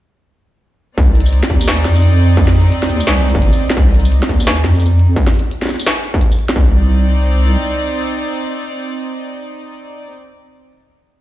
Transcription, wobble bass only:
0, 0, Header, 1, 2, 480
1, 0, Start_track
1, 0, Key_signature, -3, "minor"
1, 0, Tempo, 348837
1, 1347, Time_signature, 4, 2, 24, 8
1, 15422, End_track
2, 0, Start_track
2, 0, Title_t, "Wobble bass"
2, 0, Program_c, 0, 39
2, 1343, Note_on_c, 0, 36, 104
2, 1950, Note_off_c, 0, 36, 0
2, 2062, Note_on_c, 0, 39, 88
2, 2546, Note_on_c, 0, 41, 92
2, 2566, Note_off_c, 0, 39, 0
2, 3734, Note_off_c, 0, 41, 0
2, 3988, Note_on_c, 0, 39, 89
2, 4228, Note_on_c, 0, 36, 85
2, 4249, Note_off_c, 0, 39, 0
2, 4593, Note_off_c, 0, 36, 0
2, 4609, Note_on_c, 0, 31, 99
2, 4827, Note_off_c, 0, 31, 0
2, 5185, Note_on_c, 0, 36, 102
2, 5791, Note_off_c, 0, 36, 0
2, 5906, Note_on_c, 0, 39, 86
2, 6388, Note_on_c, 0, 41, 94
2, 6409, Note_off_c, 0, 39, 0
2, 7095, Note_off_c, 0, 41, 0
2, 9025, Note_on_c, 0, 36, 101
2, 10411, Note_off_c, 0, 36, 0
2, 15422, End_track
0, 0, End_of_file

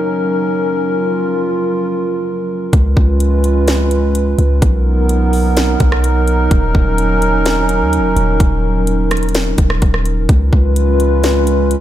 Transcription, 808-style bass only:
0, 0, Header, 1, 2, 480
1, 0, Start_track
1, 0, Key_signature, -6, "minor"
1, 0, Tempo, 472441
1, 855, Time_signature, 4, 2, 24, 8
1, 11992, End_track
2, 0, Start_track
2, 0, Title_t, "808-style bass"
2, 0, Program_c, 0, 38
2, 2775, Note_on_c, 0, 37, 111
2, 3005, Note_off_c, 0, 37, 0
2, 3015, Note_on_c, 0, 37, 101
2, 4414, Note_off_c, 0, 37, 0
2, 4456, Note_on_c, 0, 37, 104
2, 4686, Note_off_c, 0, 37, 0
2, 4695, Note_on_c, 0, 35, 110
2, 5854, Note_off_c, 0, 35, 0
2, 5896, Note_on_c, 0, 35, 103
2, 6587, Note_off_c, 0, 35, 0
2, 6615, Note_on_c, 0, 27, 108
2, 6846, Note_off_c, 0, 27, 0
2, 6855, Note_on_c, 0, 27, 106
2, 7935, Note_on_c, 0, 39, 101
2, 7951, Note_off_c, 0, 27, 0
2, 8115, Note_on_c, 0, 27, 98
2, 8131, Note_off_c, 0, 39, 0
2, 8286, Note_off_c, 0, 27, 0
2, 8295, Note_on_c, 0, 27, 105
2, 8526, Note_off_c, 0, 27, 0
2, 8535, Note_on_c, 0, 27, 115
2, 9694, Note_off_c, 0, 27, 0
2, 9735, Note_on_c, 0, 27, 104
2, 9966, Note_off_c, 0, 27, 0
2, 9978, Note_on_c, 0, 27, 106
2, 10438, Note_off_c, 0, 27, 0
2, 10455, Note_on_c, 0, 37, 112
2, 10685, Note_off_c, 0, 37, 0
2, 10695, Note_on_c, 0, 37, 102
2, 11992, Note_off_c, 0, 37, 0
2, 11992, End_track
0, 0, End_of_file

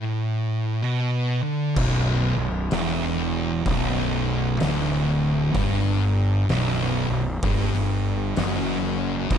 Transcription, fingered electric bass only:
0, 0, Header, 1, 2, 480
1, 0, Start_track
1, 0, Key_signature, 2, "minor"
1, 0, Tempo, 944882
1, 894, Time_signature, 4, 2, 24, 8
1, 4766, End_track
2, 0, Start_track
2, 0, Title_t, "Fingered electric bass"
2, 0, Program_c, 0, 33
2, 898, Note_on_c, 0, 23, 98
2, 1181, Note_off_c, 0, 23, 0
2, 1202, Note_on_c, 0, 23, 81
2, 1364, Note_off_c, 0, 23, 0
2, 1382, Note_on_c, 0, 28, 92
2, 1838, Note_off_c, 0, 28, 0
2, 1861, Note_on_c, 0, 23, 103
2, 2317, Note_off_c, 0, 23, 0
2, 2339, Note_on_c, 0, 26, 102
2, 2796, Note_off_c, 0, 26, 0
2, 2818, Note_on_c, 0, 31, 104
2, 3275, Note_off_c, 0, 31, 0
2, 3296, Note_on_c, 0, 23, 84
2, 3578, Note_off_c, 0, 23, 0
2, 3603, Note_on_c, 0, 23, 83
2, 3763, Note_off_c, 0, 23, 0
2, 3774, Note_on_c, 0, 31, 103
2, 4232, Note_off_c, 0, 31, 0
2, 4256, Note_on_c, 0, 30, 104
2, 4712, Note_off_c, 0, 30, 0
2, 4726, Note_on_c, 0, 23, 96
2, 4766, Note_off_c, 0, 23, 0
2, 4766, End_track
0, 0, End_of_file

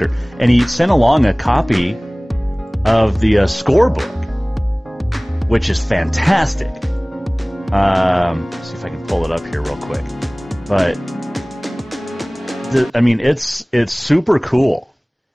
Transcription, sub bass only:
0, 0, Header, 1, 2, 480
1, 0, Start_track
1, 0, Key_signature, -5, "minor"
1, 0, Tempo, 566038
1, 33, Time_signature, 4, 2, 24, 8
1, 10940, End_track
2, 0, Start_track
2, 0, Title_t, "Sub bass"
2, 0, Program_c, 0, 38
2, 1954, Note_on_c, 0, 30, 107
2, 2207, Note_off_c, 0, 30, 0
2, 2321, Note_on_c, 0, 42, 96
2, 2486, Note_off_c, 0, 42, 0
2, 2560, Note_on_c, 0, 37, 96
2, 2969, Note_off_c, 0, 37, 0
2, 3155, Note_on_c, 0, 37, 88
2, 3408, Note_off_c, 0, 37, 0
2, 3521, Note_on_c, 0, 39, 87
2, 3599, Note_off_c, 0, 39, 0
2, 3633, Note_on_c, 0, 32, 97
2, 4052, Note_off_c, 0, 32, 0
2, 4242, Note_on_c, 0, 44, 99
2, 4407, Note_off_c, 0, 44, 0
2, 4482, Note_on_c, 0, 39, 95
2, 4890, Note_off_c, 0, 39, 0
2, 5074, Note_on_c, 0, 39, 93
2, 5327, Note_off_c, 0, 39, 0
2, 5440, Note_on_c, 0, 32, 85
2, 5684, Note_off_c, 0, 32, 0
2, 10940, End_track
0, 0, End_of_file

